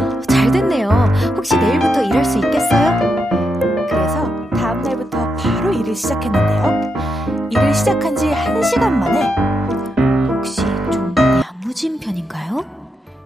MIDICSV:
0, 0, Header, 1, 2, 480
1, 0, Start_track
1, 0, Tempo, 604839
1, 234, Time_signature, 2, 2, 24, 8
1, 9064, End_track
2, 0, Start_track
2, 0, Title_t, "Grand piano"
2, 0, Program_c, 0, 0
2, 0, Note_on_c, 0, 58, 43
2, 0, Note_on_c, 0, 60, 43
2, 0, Note_on_c, 0, 64, 48
2, 0, Note_on_c, 0, 79, 79
2, 121, Note_off_c, 0, 58, 0
2, 125, Note_off_c, 0, 60, 0
2, 128, Note_off_c, 0, 64, 0
2, 226, Note_on_c, 0, 36, 71
2, 226, Note_on_c, 0, 48, 88
2, 433, Note_off_c, 0, 36, 0
2, 433, Note_off_c, 0, 48, 0
2, 471, Note_on_c, 0, 58, 44
2, 477, Note_on_c, 0, 60, 51
2, 481, Note_on_c, 0, 64, 52
2, 603, Note_off_c, 0, 58, 0
2, 608, Note_off_c, 0, 60, 0
2, 611, Note_off_c, 0, 64, 0
2, 713, Note_on_c, 0, 31, 75
2, 718, Note_on_c, 0, 43, 66
2, 912, Note_off_c, 0, 79, 0
2, 917, Note_off_c, 0, 31, 0
2, 919, Note_off_c, 0, 43, 0
2, 958, Note_on_c, 0, 58, 49
2, 958, Note_on_c, 0, 60, 43
2, 966, Note_on_c, 0, 64, 48
2, 1088, Note_off_c, 0, 58, 0
2, 1088, Note_off_c, 0, 60, 0
2, 1093, Note_off_c, 0, 64, 0
2, 1196, Note_on_c, 0, 81, 93
2, 1198, Note_on_c, 0, 41, 87
2, 1203, Note_on_c, 0, 53, 72
2, 1398, Note_off_c, 0, 41, 0
2, 1401, Note_off_c, 0, 53, 0
2, 1420, Note_off_c, 0, 81, 0
2, 1435, Note_on_c, 0, 79, 91
2, 1440, Note_on_c, 0, 57, 45
2, 1444, Note_on_c, 0, 63, 51
2, 1445, Note_on_c, 0, 60, 45
2, 1568, Note_off_c, 0, 57, 0
2, 1571, Note_off_c, 0, 63, 0
2, 1572, Note_off_c, 0, 60, 0
2, 1624, Note_off_c, 0, 79, 0
2, 1672, Note_on_c, 0, 36, 62
2, 1674, Note_on_c, 0, 77, 75
2, 1676, Note_on_c, 0, 48, 59
2, 1863, Note_off_c, 0, 77, 0
2, 1874, Note_off_c, 0, 36, 0
2, 1876, Note_off_c, 0, 48, 0
2, 1923, Note_on_c, 0, 75, 77
2, 1926, Note_on_c, 0, 57, 38
2, 1926, Note_on_c, 0, 63, 52
2, 1928, Note_on_c, 0, 60, 47
2, 2035, Note_off_c, 0, 75, 0
2, 2039, Note_on_c, 0, 77, 85
2, 2053, Note_off_c, 0, 57, 0
2, 2053, Note_off_c, 0, 63, 0
2, 2054, Note_off_c, 0, 60, 0
2, 2148, Note_on_c, 0, 79, 99
2, 2150, Note_on_c, 0, 46, 71
2, 2152, Note_on_c, 0, 34, 68
2, 2153, Note_off_c, 0, 77, 0
2, 2267, Note_off_c, 0, 79, 0
2, 2271, Note_on_c, 0, 77, 78
2, 2352, Note_off_c, 0, 46, 0
2, 2353, Note_off_c, 0, 34, 0
2, 2388, Note_off_c, 0, 77, 0
2, 2388, Note_on_c, 0, 74, 76
2, 2390, Note_on_c, 0, 56, 42
2, 2395, Note_on_c, 0, 58, 42
2, 2395, Note_on_c, 0, 65, 44
2, 2507, Note_off_c, 0, 74, 0
2, 2519, Note_on_c, 0, 77, 67
2, 2520, Note_off_c, 0, 56, 0
2, 2525, Note_off_c, 0, 58, 0
2, 2525, Note_off_c, 0, 65, 0
2, 2627, Note_on_c, 0, 53, 61
2, 2628, Note_on_c, 0, 74, 62
2, 2632, Note_off_c, 0, 77, 0
2, 2633, Note_on_c, 0, 41, 53
2, 2820, Note_off_c, 0, 74, 0
2, 2831, Note_off_c, 0, 53, 0
2, 2834, Note_off_c, 0, 41, 0
2, 2866, Note_on_c, 0, 72, 65
2, 2874, Note_on_c, 0, 56, 36
2, 2874, Note_on_c, 0, 58, 38
2, 2879, Note_on_c, 0, 65, 44
2, 2987, Note_off_c, 0, 72, 0
2, 2992, Note_on_c, 0, 74, 67
2, 3004, Note_off_c, 0, 58, 0
2, 3005, Note_off_c, 0, 56, 0
2, 3008, Note_off_c, 0, 65, 0
2, 3103, Note_on_c, 0, 75, 70
2, 3104, Note_on_c, 0, 39, 59
2, 3108, Note_on_c, 0, 51, 66
2, 3110, Note_off_c, 0, 74, 0
2, 3310, Note_off_c, 0, 39, 0
2, 3313, Note_off_c, 0, 51, 0
2, 3345, Note_on_c, 0, 55, 40
2, 3351, Note_on_c, 0, 58, 37
2, 3353, Note_on_c, 0, 63, 41
2, 3479, Note_off_c, 0, 55, 0
2, 3483, Note_off_c, 0, 58, 0
2, 3484, Note_off_c, 0, 63, 0
2, 3585, Note_on_c, 0, 34, 57
2, 3585, Note_on_c, 0, 46, 51
2, 3792, Note_off_c, 0, 34, 0
2, 3792, Note_off_c, 0, 46, 0
2, 3830, Note_on_c, 0, 55, 36
2, 3833, Note_on_c, 0, 58, 40
2, 3838, Note_on_c, 0, 63, 38
2, 3963, Note_off_c, 0, 55, 0
2, 3965, Note_off_c, 0, 58, 0
2, 3969, Note_off_c, 0, 63, 0
2, 4067, Note_on_c, 0, 51, 60
2, 4068, Note_on_c, 0, 39, 60
2, 4262, Note_off_c, 0, 51, 0
2, 4263, Note_off_c, 0, 39, 0
2, 4319, Note_on_c, 0, 34, 61
2, 4319, Note_on_c, 0, 46, 59
2, 4509, Note_off_c, 0, 46, 0
2, 4510, Note_off_c, 0, 34, 0
2, 4521, Note_off_c, 0, 75, 0
2, 4558, Note_on_c, 0, 63, 33
2, 4559, Note_on_c, 0, 55, 36
2, 4560, Note_on_c, 0, 58, 37
2, 4690, Note_off_c, 0, 55, 0
2, 4690, Note_off_c, 0, 63, 0
2, 4691, Note_off_c, 0, 58, 0
2, 4790, Note_on_c, 0, 39, 54
2, 4791, Note_on_c, 0, 51, 60
2, 4986, Note_off_c, 0, 39, 0
2, 4987, Note_off_c, 0, 51, 0
2, 5030, Note_on_c, 0, 75, 75
2, 5031, Note_on_c, 0, 32, 61
2, 5031, Note_on_c, 0, 44, 68
2, 5239, Note_off_c, 0, 32, 0
2, 5239, Note_off_c, 0, 44, 0
2, 5263, Note_off_c, 0, 75, 0
2, 5271, Note_on_c, 0, 77, 74
2, 5272, Note_on_c, 0, 56, 40
2, 5276, Note_on_c, 0, 60, 43
2, 5278, Note_on_c, 0, 63, 47
2, 5407, Note_off_c, 0, 56, 0
2, 5410, Note_off_c, 0, 60, 0
2, 5411, Note_off_c, 0, 63, 0
2, 5514, Note_on_c, 0, 51, 56
2, 5518, Note_on_c, 0, 39, 59
2, 5721, Note_off_c, 0, 51, 0
2, 5723, Note_off_c, 0, 39, 0
2, 5762, Note_on_c, 0, 60, 39
2, 5763, Note_on_c, 0, 56, 41
2, 5770, Note_on_c, 0, 63, 38
2, 5894, Note_off_c, 0, 56, 0
2, 5894, Note_off_c, 0, 60, 0
2, 5899, Note_off_c, 0, 63, 0
2, 5965, Note_off_c, 0, 77, 0
2, 5992, Note_on_c, 0, 75, 83
2, 5994, Note_on_c, 0, 44, 71
2, 5996, Note_on_c, 0, 32, 58
2, 6187, Note_off_c, 0, 75, 0
2, 6200, Note_off_c, 0, 44, 0
2, 6202, Note_off_c, 0, 32, 0
2, 6240, Note_on_c, 0, 72, 67
2, 6242, Note_on_c, 0, 56, 42
2, 6244, Note_on_c, 0, 60, 39
2, 6249, Note_on_c, 0, 63, 43
2, 6373, Note_off_c, 0, 56, 0
2, 6374, Note_off_c, 0, 60, 0
2, 6378, Note_off_c, 0, 63, 0
2, 6477, Note_on_c, 0, 51, 54
2, 6478, Note_on_c, 0, 39, 57
2, 6527, Note_off_c, 0, 72, 0
2, 6606, Note_on_c, 0, 77, 74
2, 6681, Note_off_c, 0, 39, 0
2, 6681, Note_off_c, 0, 51, 0
2, 6712, Note_on_c, 0, 75, 68
2, 6715, Note_on_c, 0, 56, 43
2, 6721, Note_on_c, 0, 63, 42
2, 6722, Note_off_c, 0, 77, 0
2, 6722, Note_on_c, 0, 60, 37
2, 6835, Note_off_c, 0, 75, 0
2, 6838, Note_on_c, 0, 76, 76
2, 6848, Note_off_c, 0, 56, 0
2, 6852, Note_off_c, 0, 60, 0
2, 6852, Note_off_c, 0, 63, 0
2, 6951, Note_on_c, 0, 36, 70
2, 6954, Note_on_c, 0, 48, 69
2, 7157, Note_off_c, 0, 36, 0
2, 7159, Note_off_c, 0, 48, 0
2, 7179, Note_off_c, 0, 76, 0
2, 7191, Note_on_c, 0, 77, 81
2, 7194, Note_on_c, 0, 55, 50
2, 7197, Note_on_c, 0, 64, 50
2, 7201, Note_on_c, 0, 58, 43
2, 7308, Note_on_c, 0, 79, 83
2, 7313, Note_off_c, 0, 77, 0
2, 7326, Note_off_c, 0, 55, 0
2, 7328, Note_off_c, 0, 64, 0
2, 7331, Note_off_c, 0, 58, 0
2, 7434, Note_on_c, 0, 31, 63
2, 7435, Note_on_c, 0, 43, 67
2, 7638, Note_off_c, 0, 31, 0
2, 7639, Note_off_c, 0, 43, 0
2, 7679, Note_on_c, 0, 55, 46
2, 7682, Note_on_c, 0, 58, 48
2, 7684, Note_on_c, 0, 64, 44
2, 7810, Note_off_c, 0, 55, 0
2, 7812, Note_off_c, 0, 58, 0
2, 7814, Note_off_c, 0, 64, 0
2, 7913, Note_on_c, 0, 36, 72
2, 7914, Note_on_c, 0, 48, 82
2, 8118, Note_off_c, 0, 36, 0
2, 8118, Note_off_c, 0, 48, 0
2, 8159, Note_on_c, 0, 58, 45
2, 8161, Note_on_c, 0, 55, 45
2, 8164, Note_on_c, 0, 64, 55
2, 8289, Note_off_c, 0, 58, 0
2, 8290, Note_off_c, 0, 55, 0
2, 8293, Note_off_c, 0, 64, 0
2, 8394, Note_on_c, 0, 31, 73
2, 8394, Note_on_c, 0, 43, 66
2, 8597, Note_off_c, 0, 31, 0
2, 8597, Note_off_c, 0, 43, 0
2, 8597, Note_off_c, 0, 79, 0
2, 8624, Note_on_c, 0, 55, 44
2, 8628, Note_on_c, 0, 58, 49
2, 8630, Note_on_c, 0, 64, 54
2, 8758, Note_off_c, 0, 55, 0
2, 8761, Note_off_c, 0, 58, 0
2, 8762, Note_off_c, 0, 64, 0
2, 8862, Note_on_c, 0, 48, 87
2, 8862, Note_on_c, 0, 75, 98
2, 8867, Note_on_c, 0, 36, 76
2, 9064, Note_off_c, 0, 36, 0
2, 9064, Note_off_c, 0, 48, 0
2, 9064, Note_off_c, 0, 75, 0
2, 9064, End_track
0, 0, End_of_file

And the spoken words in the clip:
잘 됐네요. 혹시 내일부터 일할 수 있겠어요? 그래서 다음날부터 바로 일을 시작했는데요. 일을 시작한 지 1시간 만에 혹시 좀 야무진 편인가요?